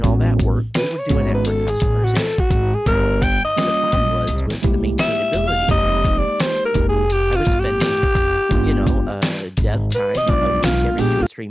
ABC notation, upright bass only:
X:1
M:4/4
L:1/16
Q:"Swing 16ths" 1/4=85
K:Gphr
V:1 name="Upright bass" clef=bass
=A,,,3 z3 ^G,,,4 A,,,2 z2 G,,, z | G,,,3 z3 B,,,2 C,, z C,,2 z2 =E,,,2 | F,,,3 z3 F,,,4 G,,,2 z2 F,,, z | G,,,3 z3 A,,,2 z2 =B,,,2 B,,, z _B,,, =B,,, |]